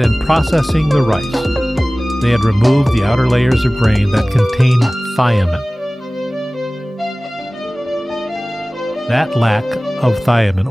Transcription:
<<
  \new Staff \with { instrumentName = "Violin section" } { \time 4/4 \key c \minor \tempo 4 = 138 f'''8 f'''8. ees'''8 d'''16 d'''8 ees'''8 f'''4 | c'''8 ees'''8. d'''8 c'''16 c'''8 d'''8 c'''8 r8 | f'''8 f'''8. ees'''8 d'''16 d'''8 ees'''8 f'''4 | c''8 ees''8. d''8 c''16 c''8 d''8 c''8 r8 |
f''8 f''8. ees''8 d''16 d''8 ees''8 f''4 | c''8 ees''8. d''8 c''16 c''8 d''8 c''8 r8 | }
  \new Staff \with { instrumentName = "Synth pluck" } { \time 4/4 \key c \minor r2 c''4 b'8 c''8 | r2 d''4 r4 | r2 b'2 | r1 |
r1 | r1 | }
  \new Staff \with { instrumentName = "Ambient pad" } { \clef bass \time 4/4 \key c \minor << { <ees aes f'>1 | <d g g'>1~ | <d g g'>1 | <d g g'>1 |
<ees aes f'>1 | <d g g'>1 | } \\ { c'1~ | c'1 | b1 | c'1 |
c'1~ | c'1 | } >> }
  \new Staff \with { instrumentName = "808-style bass" } { \clef bass \time 4/4 \key c \minor f,,8 c,16 aes,,16 aes,,8 f,,4.~ f,,16 f,,16 aes,,8 | c,2 ees16 c,16 c,8 c,4 | g,,8. g,,16 g,,8 g,8 r2 | r1 |
r1 | r1 | }
  \new DrumStaff \with { instrumentName = "Drums" } \drummode { \time 4/4 <hh bd>8. <hh bd>16 hh32 hh32 hh32 hh32 <hh bd>8 hh8 <hh ss>16 hh16 <hc sn>16 <hh bd>8. | <hh bd>8. hh16 hh8 hh8 <hc sn>8 <hh bd>16 hh16 r8 hh8 | <hh bd>8. <hh bd>16 hh8 <hh bd sn>8 hh16 hh16 <hh ss>16 hh16 <hc sn>16 hh8. | r4 r4 r4 r4 |
r4 r4 r4 r4 | r4 r4 r4 r4 | }
>>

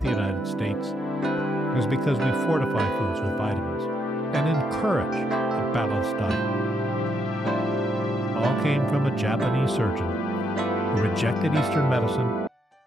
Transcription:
<<
  \new Staff \with { instrumentName = "Tine electric piano" } { \time 4/4 \key c \major \tempo 4 = 77 << { r1 | r4. a''16 f''16 g''8 g''8 e''8 c''8 | r1 | r4. b''8 a''8 g''16 f''16 e''16 d''8. | } \\ { <g c' d' ees' e' b'>4. <g c' d' e' b'>4~ <g c' d' e' b'>16 <g c' d' e' b'>8. <a b c' e' g' b'>8~ | <a b c' e' g' b'>4. <a c' e' g' c''>4~ <a c' e' g' c''>16 <a c' e' g' c''>4~ <a c' e' g' c''>16 | <a, g d' e' f' c''>4. <a, g d' e' f' c''>4~ <a, g d' e' f' c''>16 <a, g d' e' f' d''>4~ <a, g d' e' f' d''>16 | <g b e' f' a'>4. <g b e' f' a'>4~ <g b e' f' a'>16 <g b e' f' a'>4~ <g b e' f' a'>16 | } >> }
  \new Staff \with { instrumentName = "Analog synth pad" } { \time 4/4 \key c \major << { <c' d'>2.~ <c' d'>8 a8~ | a1 | <f e''>1 | <g, a b'>1 | } \\ { <d e'>2.~ <d e'>8 <c g'>8~ | <c g'>1~ | <c g'>1 | <f g'>1 | } >> }
>>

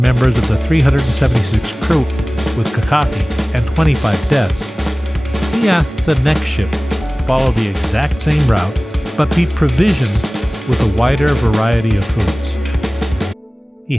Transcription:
<<
  \new Staff \with { instrumentName = "Sub bass" } { \clef bass \time 4/4 \key fis \minor \tempo 4 = 162 fis,,16 r8 cis,2~ cis,8 fis,16 fis,8 | fis,,16 r8 cis,2 r4 r16 | fis,,16 r8 cis,2 r4 r16 | fis,,16 r8 cis,2 r4 r16 |
fis,,16 r8 cis,2 fis,,8 a,,16 e,,8 | fis,,16 r8 cis,2 r4 r16 | fis,,16 r8 cis,2 r4 r16 | fis,,16 r8 cis,2 r4 r16 |
fis,,16 r8 cis,2~ cis,8 fis,16 fis,8 | }
  \new DrumStaff \with { instrumentName = "Drums" } \drummode { \time 4/4 <bd cymr>16 sn16 <bd cymr>16 sn16 <cymr sn>8 cymr8 cymr16 bd16 <hho sn>16 sn16 cymr16 bd16 <cymr sn>16 sn16 | <bd cymr>16 sn16 cymr16 sn16 <cymr sn>16 cymr16 cymr16 bd16 cymr16 sn16 <cymr sn>16 cymr16 <cymr sn>8 <bd cymr>8 | <bd cymr>16 sn16 <bd cymr>16 sn16 <cymr sn>8 cymr8 cymr16 bd16 <hho sn>16 sn16 <cymr sn>16 bd16 <cymr sn>16 sn16 | <bd cymr>16 sn16 cymr16 sn16 <cymr sn>16 cymr16 cymr16 bd16 cymr16 sn16 <cymr sn>16 <cymr sn>16 <cymr sn>16 <cymr sn>16 <bd cymr>8 |
<bd cymr>16 sn16 <bd cymr>16 sn16 <cymr sn>8 cymr8 <cymr sn>16 cymr16 <cymr sn>16 cymr16 cymr16 bd16 cymr16 sn16 | <bd cymr>16 sn16 cymr16 sn16 <cymr sn>16 cymr16 cymr16 bd16 cymr16 sn16 <cymr sn>16 bd16 <cymr sn>8 <bd cymr>8 | <bd cymr>16 sn8. <cymr sn>8 cymr8 cymr16 bd16 <hho sn>16 sn16 cymr16 bd16 <cymr sn>16 <cymr sn>16 | <bd cymr>16 sn16 cymr16 sn16 <cymr sn>16 cymr16 cymr16 bd16 cymr16 sn16 <cymr sn>16 bd16 <cymr sn>8 <bd cymr>8 |
<bd cymr>16 sn16 <bd cymr>16 sn16 <cymr sn>8 cymr8 cymr16 bd16 <cymr sn>16 sn16 <cymr sn>16 bd16 <cymr sn>16 sn16 | }
>>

